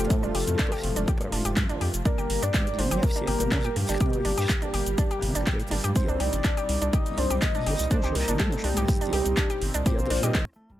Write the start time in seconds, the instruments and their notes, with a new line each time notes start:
Already playing: analog synth pad C3 F3 A3 F4, soft synth lead A4, sub drop
0.10 kick, closed hi-hat, shaker
0.23 sub bass F1, synth arpeggio sound D4, shaker
0.35 sub bass F1, synth arpeggio sound G4, open hi-hat
0.47 sub bass F2, closed hi-hat, shaker
0.59 synth arpeggio sound D4, kick, clap, closed hi-hat, shaker
0.72 synth arpeggio sound G4, closed hi-hat, shaker
0.83 sub bass F1, open hi-hat
0.96 sub bass F1, synth arpeggio sound D4, closed hi-hat, shaker
1.08 synth arpeggio sound G4, kick, closed hi-hat, shaker
1.21 closed hi-hat, shaker
1.32 sub bass F1, synth arpeggio sound D4, open hi-hat
1.45 sub bass F1, synth arpeggio sound G4, closed hi-hat, shaker
1.57 kick, clap, closed hi-hat, shaker
1.69 synth arpeggio sound D4, closed hi-hat, shaker
1.81 sub bass F2, synth arpeggio sound G4, open hi-hat
1.94 sub bass F1, closed hi-hat, shaker
2.05 analog synth pad A#2 G3 A#3 G4, synth arpeggio sound D4, soft synth lead A#4, kick, closed hi-hat, shaker
2.18 sub bass G1, synth arpeggio sound G4, shaker
2.30 sub bass G1, open hi-hat
2.42 sub bass G2, synth arpeggio sound D4, soft synth lead D5, closed hi-hat, shaker
2.54 synth arpeggio sound G4, kick, clap, closed hi-hat, shaker
2.67 closed hi-hat, shaker
2.78 sub bass G1, synth arpeggio sound D4, soft synth lead C5, open hi-hat
2.91 sub bass G1, synth arpeggio sound G4, closed hi-hat, shaker
3.03 soft synth lead A#4, kick, closed hi-hat, shaker
3.16 synth arpeggio sound D4, closed hi-hat, shaker
3.27 sub bass G1, synth arpeggio sound G4, soft synth lead A#4, open hi-hat
3.40 sub bass G1, closed hi-hat, shaker
3.52 synth arpeggio sound D4, kick, clap, closed hi-hat, shaker
3.64 synth arpeggio sound G4, closed hi-hat, shaker
3.76 sub bass G2, soft synth lead G4, open hi-hat
3.89 sub bass G1, synth arpeggio sound D4, closed hi-hat, shaker
4.00 synth arpeggio sound G4, kick, closed hi-hat, shaker
4.13 sub bass G1, closed hi-hat, shaker
4.25 sub bass G1, synth arpeggio sound D4, open hi-hat
4.38 sub bass G2, synth arpeggio sound G4, closed hi-hat, shaker
4.49 kick, clap, closed hi-hat, shaker
4.62 synth arpeggio sound D4, closed hi-hat, shaker
4.74 sub bass G1, synth arpeggio sound G4, open hi-hat
4.86 sub bass G1, closed hi-hat, shaker
4.98 synth arpeggio sound D4, kick, closed hi-hat, shaker
5.11 synth arpeggio sound G4, closed hi-hat, shaker
5.22 sub bass G1, open hi-hat
5.35 sub bass G1, synth arpeggio sound D4, closed hi-hat, shaker
5.47 synth arpeggio sound G4, kick, clap, closed hi-hat, shaker
5.60 closed hi-hat, shaker
5.71 sub bass G1, synth arpeggio sound D4, open hi-hat
5.84 sub bass G2, synth arpeggio sound G4, closed hi-hat, shaker
5.96 analog synth pad C4 D#4, soft synth lead C5, kick, closed hi-hat, shaker
6.08 sub bass C2, synth arpeggio sound D4, shaker
6.20 sub bass C2, synth arpeggio sound G4, soft synth lead D5, open hi-hat
6.33 sub bass G1, closed hi-hat, shaker
6.44 synth arpeggio sound D4, kick, clap, closed hi-hat, shaker
6.57 synth arpeggio sound G4, closed hi-hat, shaker
6.69 sub bass C2, open hi-hat
6.82 sub bass C2, synth arpeggio sound D4, closed hi-hat, shaker
6.93 synth arpeggio sound G4, soft synth lead D#5, kick, closed hi-hat, shaker
7.06 closed hi-hat, shaker
7.17 sub bass C2, synth arpeggio sound D4, soft synth lead C5, open hi-hat
7.30 sub bass C2, synth arpeggio sound G4, closed hi-hat, shaker
7.42 soft synth lead D#5, kick, clap, closed hi-hat, shaker
7.55 synth arpeggio sound D4, closed hi-hat, shaker
7.66 sub bass G1, synth arpeggio sound G4, open hi-hat
7.79 sub bass C2, closed hi-hat, shaker
7.91 synth arpeggio sound D4, soft synth lead C5, kick, closed hi-hat, shaker
8.04 sub bass C2, synth arpeggio sound G4, shaker
8.15 sub bass C2, soft synth lead A#4, open hi-hat
8.28 sub bass G1, synth arpeggio sound D4, closed hi-hat, shaker
8.39 synth arpeggio sound G4, soft synth lead A4, kick, clap, closed hi-hat, shaker
8.52 closed hi-hat, shaker
8.64 sub bass C2, synth arpeggio sound D4, soft synth lead G4, open hi-hat
8.77 sub bass C2, synth arpeggio sound G4, closed hi-hat, shaker
8.88 kick, closed hi-hat, shaker
9.01 synth arpeggio sound D4, closed hi-hat, shaker
9.13 sub bass C2, synth arpeggio sound G4, open hi-hat
9.26 sub bass C2, closed hi-hat, shaker
9.37 synth arpeggio sound D4, kick, clap, closed hi-hat, shaker
9.50 synth arpeggio sound G4, closed hi-hat, shaker
9.62 sub bass G1, open hi-hat
9.74 sub bass C2, synth arpeggio sound D4, closed hi-hat, shaker
9.86 analog synth pad A#3 F4, synth arpeggio sound G4, soft synth lead C5, kick, closed hi-hat, shaker
9.99 sub bass A#1, shaker
10.10 sub bass A#1, synth arpeggio sound D4, open hi-hat
10.23 sub bass A#2, synth arpeggio sound G4, soft synth lead D#5, closed hi-hat, shaker
10.35 kick, clap, closed hi-hat, shaker